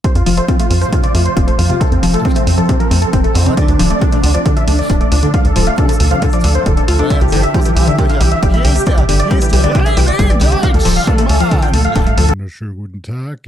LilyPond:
<<
  \new Staff \with { instrumentName = "Supersaw synth" } { \time 4/4 \key f \major \tempo 4 = 136 c''16 f'16 f'16 c''16 f'16 f'16 f'16 c''16 f'16 d''16 f'16 c''16 f'16 c''16 f'16 f'16 | a'16 c'16 c'16 a'16 c'16 c'16 c'16 a'16 c'16 bes'16 c'16 a'16 c'16 a'16 c'16 c'16 | d''16 d'16 d'16 d''16 d'16 d'16 d'16 d''16 d'16 e''16 d'16 d''16 d'16 d''16 d'16 d'16 | f''16 a'16 a'16 f''16 a'16 a'16 a'16 f''16 a'16 d''16 a'16 c''16 a'16 a'16 a'16 a'16 |
e''16 g'16 g'16 e''16 g'16 g'16 g'16 e''16 g'16 f''16 g'16 e''16 g'16 e''16 g'16 g'16 | d''16 g'16 g'16 d''16 g'16 g'16 g'16 d''16 g'16 e''16 g'16 d''16 g'16 d''16 g'16 g'16 | f''16 a'16 a'16 f''16 a'16 a'16 a'16 f''16 a'16 g''16 a'16 f''16 a'16 f''16 a'16 a'16 | }
  \new Staff \with { instrumentName = "Synth pluck" } { \clef bass \time 4/4 \key f \major c16 r16 f16 a16 c'16 a16 r16 f16 c16 f16 a16 r16 c'16 a16 f16 c16 | c16 r16 f16 a16 c'16 a16 r16 f16 c16 f16 a16 r16 c'16 a16 f16 c16 | d16 r16 f16 a16 d'16 a16 r16 f16 d16 f16 a16 r16 d'16 a16 f16 d16 | d16 r16 f16 a16 d'16 a16 r16 f16 d16 f16 d'16 r16 d16 d16 f'16 d'16 |
c16 r16 d16 r16 g16 e16 e16 d16 c16 d16 e16 r16 g16 e16 d16 c16 | c16 r16 d16 r16 g16 e16 e16 d16 c16 d16 e16 r16 g16 e16 d16 c16 | d16 r16 f16 r16 d'16 a16 a16 f16 d16 f16 a16 r16 d'16 a16 f16 d16 | }
  \new Staff \with { instrumentName = "Analog synth bass" } { \clef bass \time 4/4 \key f \major r16 f,16 f,,16 r8. f,16 r8. f,16 r16 f,,16 r16 f,16 r16 | r16 f,16 f,,16 r8. f,16 r8. f,16 r16 f,,16 r16 f,16 r16 | r16 d,16 d,,16 r8. d,16 r8. d,16 r16 d,,16 r16 d,16 r16 | r16 d,16 d,,16 r8. d,16 r8. d,16 r16 d,,16 r16 d,16 r16 |
r16 c,16 g,,16 r8. c,16 r8. c,16 r16 g,,16 r16 c,16 r16 | r16 c,16 g,,16 r8. c,16 r8. c,16 r16 g,,16 r16 c,16 r16 | r16 d,16 d,,16 r8. d,16 r8. d,16 r16 d,,16 r16 d,16 r16 | }
  \new DrumStaff \with { instrumentName = "Drums" } \drummode { \time 4/4 <hh bd>16 hh16 hho16 hh16 <hh bd>16 hh16 hho16 hh16 <hh bd>16 hh16 hho16 hh16 <hh bd>16 hh16 hho16 hh16 | <hh bd>16 hh16 hho16 hh16 <hh bd>16 hh16 hho16 hh16 <hh bd>16 hh16 hho16 hh16 <hh bd>16 hh16 hho16 hh16 | <hh bd>16 hh16 hho8 <hh bd>16 hh16 hho16 hh16 <hh bd>16 hh16 hho16 hh16 <hh bd>16 hh16 hho16 hh16 | <hh bd>16 hh16 hho16 hh16 <hh bd>16 hh16 hho16 hh16 <hh bd>16 hh16 hho8 <hh bd>16 hh16 hho8 |
<hh bd>16 hh16 hho16 hh16 <hh bd>16 hh16 hho16 hh16 <hh bd>16 hh16 hho16 hh16 <hh bd>16 hh16 hho16 hh16 | <hh bd>16 hh16 hho16 hh16 <hh bd>16 hh16 hho16 hh16 <hh bd>16 hh16 hho16 hh16 <hh bd>16 hh16 hho16 hh16 | <hh bd>16 hh16 hho16 hh16 <hh bd>16 hh16 hho16 hh16 <hh bd>16 hh16 hho8 <hh bd>16 hh16 hho16 hh16 | }
>>